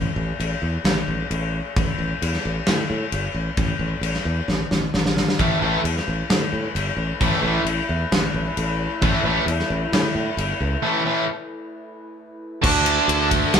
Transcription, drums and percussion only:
0.40 crash
0.85 snare, crash
1.31 crash
1.76 kick, crash
2.22 crash
2.33 snare
2.67 snare, crash
3.12 crash
3.57 kick, crash
4.03 crash
4.14 snare
4.49 snare
4.71 snare
4.94 snare
5.06 snare
5.17 snare
5.28 snare
5.39 kick, crash
5.85 crash
5.97 snare
6.30 snare, crash
6.76 crash
7.21 kick, crash
7.66 crash
8.12 snare, crash
8.57 crash
9.02 kick, crash
9.48 crash
9.59 snare
9.93 snare, crash
10.38 crash
12.64 kick, crash
12.86 ride
13.09 ride
13.31 kick, ride
13.54 snare, ride

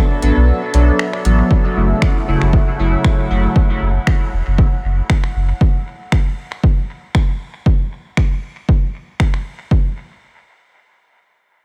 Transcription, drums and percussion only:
0.22 closed hi-hat
0.74 closed hi-hat
0.99 finger snap
1.13 finger snap
1.25 closed hi-hat
1.51 kick
2.02 finger snap, kick
2.42 finger snap
2.53 kick
3.04 finger snap, kick
3.56 kick
4.07 finger snap, kick
4.58 kick
5.10 finger snap, kick
5.24 finger snap
5.61 kick
6.12 finger snap, kick
6.52 finger snap
6.64 kick
7.15 finger snap, kick
7.66 kick
8.17 finger snap, kick
8.69 kick
9.20 finger snap, kick
9.34 finger snap
9.71 kick

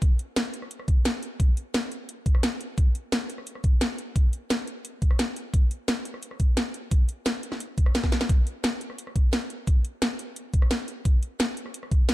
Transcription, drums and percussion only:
0.02 kick, closed hi-hat
0.19 closed hi-hat
0.36 snare, closed hi-hat
0.54 closed hi-hat
0.62 cross-stick
0.71 closed hi-hat
0.79 cross-stick
0.88 kick, closed hi-hat
1.05 snare, closed hi-hat
1.23 closed hi-hat
1.40 kick, closed hi-hat
1.57 closed hi-hat
1.74 snare, closed hi-hat
1.92 closed hi-hat
2.09 closed hi-hat
2.26 kick, closed hi-hat
2.35 cross-stick
2.43 snare, closed hi-hat
2.61 closed hi-hat
2.78 kick, closed hi-hat
2.95 closed hi-hat
3.12 snare, closed hi-hat
3.30 closed hi-hat
3.38 cross-stick
3.47 closed hi-hat
3.55 cross-stick
3.64 kick, closed hi-hat
3.81 snare, closed hi-hat
3.98 closed hi-hat
4.16 kick, closed hi-hat
4.33 closed hi-hat
4.50 snare, closed hi-hat
4.67 closed hi-hat
4.85 closed hi-hat
5.02 kick, closed hi-hat
5.11 cross-stick
5.19 snare, closed hi-hat
5.36 closed hi-hat
5.54 kick, closed hi-hat
5.71 closed hi-hat
5.88 snare, closed hi-hat
6.05 closed hi-hat
6.14 cross-stick
6.23 closed hi-hat
6.31 cross-stick
6.40 kick, closed hi-hat
6.57 snare, closed hi-hat
6.74 closed hi-hat
6.91 kick, closed hi-hat
7.09 closed hi-hat
7.26 snare, closed hi-hat
7.43 closed hi-hat
7.52 cross-stick, snare
7.60 closed hi-hat
7.78 kick, closed hi-hat
7.86 cross-stick
7.95 snare, closed hi-hat
8.04 kick, snare
8.12 snare, closed hi-hat
8.21 snare
8.29 kick, closed hi-hat
8.47 closed hi-hat
8.64 snare, closed hi-hat
8.81 closed hi-hat
8.90 cross-stick
8.98 closed hi-hat
9.07 cross-stick
9.16 kick, closed hi-hat
9.33 snare, closed hi-hat
9.50 closed hi-hat
9.67 kick, closed hi-hat
9.85 closed hi-hat
10.02 snare, closed hi-hat
10.19 closed hi-hat
10.36 closed hi-hat
10.54 kick, closed hi-hat
10.62 cross-stick
10.71 snare, closed hi-hat
10.88 closed hi-hat
11.05 kick, closed hi-hat
11.23 closed hi-hat
11.40 snare, closed hi-hat
11.57 closed hi-hat
11.66 cross-stick
11.74 closed hi-hat
11.83 cross-stick
11.91 kick, closed hi-hat
12.09 snare, closed hi-hat

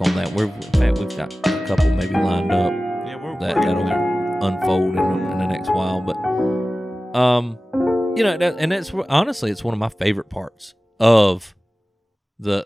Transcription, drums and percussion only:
0.04 snare, clap, closed hi-hat
0.26 closed hi-hat
0.38 closed hi-hat
0.62 closed hi-hat
0.74 kick, closed hi-hat
0.96 closed hi-hat
1.10 closed hi-hat
1.31 closed hi-hat
1.44 snare, clap, closed hi-hat
1.67 closed hi-hat
1.78 kick, closed hi-hat
2.01 closed hi-hat

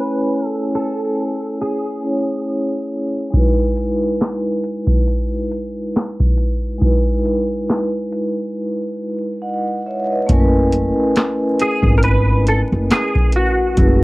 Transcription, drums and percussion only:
3.34 kick, closed hi-hat
3.77 closed hi-hat
4.20 snare, clap, closed hi-hat
4.64 closed hi-hat
4.87 kick
5.08 closed hi-hat
5.52 closed hi-hat
5.96 snare, clap, closed hi-hat
6.20 kick
6.38 closed hi-hat
6.82 kick, closed hi-hat
7.25 closed hi-hat
7.69 snare, clap, closed hi-hat
8.12 closed hi-hat
10.29 kick, closed hi-hat
10.72 closed hi-hat
11.15 snare, clap, closed hi-hat
11.59 closed hi-hat
11.83 kick
12.03 closed hi-hat
12.47 closed hi-hat
12.91 snare, clap, closed hi-hat
13.15 kick
13.32 closed hi-hat
13.77 kick, closed hi-hat

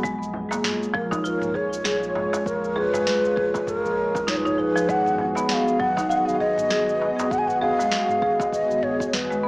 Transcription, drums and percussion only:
0.04 kick, shaker
0.23 shaker
0.34 darbuka dum
0.51 darbuka ka, darbuka tek, shaker
0.64 snare, mid tom, shaker
0.83 shaker
0.94 kick
1.11 kick, darbuka ka, darbuka tek, shaker
1.25 shaker
1.42 mid tom, shaker
1.55 kick
1.73 shaker
1.85 snare, shaker
2.03 shaker
2.15 mid tom, darbuka ka
2.33 darbuka tek, darbuka dum, shaker
2.46 kick, shaker
2.64 shaker
2.76 darbuka dum
2.93 mid tom, darbuka ka, darbuka tek, shaker
3.07 snare, shaker
3.25 shaker
3.37 kick
3.54 kick, darbuka ka, darbuka tek, shaker
3.67 kick, mid tom, shaker
3.86 shaker
4.15 kick, darbuka tek, darbuka dum, shaker
4.28 snare, shaker
4.45 mid tom, darbuka ka, shaker
4.75 darbuka ka, shaker
4.89 kick, shaker
5.06 mid tom, shaker
5.18 darbuka dum
5.35 darbuka ka, darbuka tek, shaker
5.49 snare, shaker
5.68 shaker
5.80 kick, mid tom
5.97 kick, darbuka ka, darbuka tek, shaker
6.11 shaker
6.28 shaker
6.40 kick
6.58 mid tom, shaker
6.70 snare, shaker
6.89 shaker
7.01 darbuka ka
7.19 darbuka tek, darbuka dum, shaker
7.31 kick, mid tom, shaker
7.50 shaker
7.61 darbuka dum
7.79 darbuka ka, darbuka tek, shaker
7.92 snare, shaker
8.10 mid tom, shaker
8.22 kick
8.39 kick, darbuka ka, darbuka tek, shaker
8.53 kick, shaker
8.71 shaker
8.83 mid tom
9.00 kick, darbuka dum, shaker
9.13 snare, shaker
9.31 darbuka ka, shaker

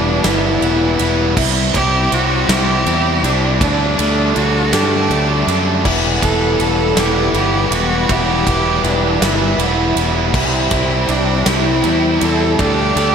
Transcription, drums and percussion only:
0.24 snare, ride
0.62 ride
0.99 ride
1.37 kick, crash
1.74 kick, ride
2.12 ride
2.49 snare, ride
2.87 ride
3.24 ride
3.61 kick, ride
3.99 ride
4.36 ride
4.73 snare, ride
5.11 ride
5.48 ride
5.85 kick, crash
6.22 kick, ride
6.60 ride
6.97 snare, ride
7.34 ride
7.72 ride
8.09 kick, ride
8.47 kick, ride
8.84 ride
9.22 snare, ride
9.59 ride
9.97 ride
10.34 kick, crash
10.71 kick, ride
11.09 ride
11.46 snare, ride
11.84 ride
12.21 ride
12.59 kick, ride
12.97 ride

